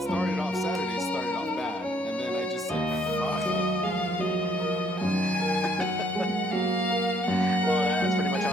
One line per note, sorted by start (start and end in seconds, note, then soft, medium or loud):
0.00 0.12 C#2 soft
0.00 0.12 C#4 soft
0.00 0.12 F4 soft
0.09 2.65 F#2 soft
0.09 1.81 A#4 medium
0.53 1.23 F#4 soft
0.97 1.67 C#4 soft
1.41 1.84 D#4 soft
1.84 2.54 C#4 soft
1.84 2.71 C#5 soft
2.28 2.70 F#4 soft
2.69 4.99 D#2 soft
2.69 3.05 A#3 soft
2.69 3.85 D#5 medium
3.06 3.49 G#3 soft
3.06 3.68 A#4 soft
3.46 4.06 F#3 soft
3.46 3.83 F#3 soft
3.83 5.01 F3 soft
3.83 4.21 G#3 soft
3.83 4.22 F5 medium
4.19 4.86 F#3 soft
4.19 5.00 D#5 soft
4.60 5.02 A#4 soft
5.01 7.21 F#2 soft
5.01 5.81 D#3 soft
5.01 5.82 G#5 medium
5.40 6.00 A#4 soft
5.79 6.38 F#3 soft
5.79 6.16 F#3 soft
5.79 6.53 F#5 soft
6.15 6.52 G#3 soft
6.15 6.53 G#3 soft
6.51 7.11 F#3 soft
6.51 7.26 A#3 soft
6.51 7.26 F5 medium
6.90 7.27 A#4 soft
7.24 8.52 F#2 soft
7.24 8.01 A#3 soft
7.24 8.37 F#5 medium
7.63 8.22 A#4 soft
8.00 8.52 F#3 soft
8.00 8.40 G#3 soft
8.35 8.52 F#3 soft
8.35 8.52 G#3 soft
8.35 8.52 G#5 medium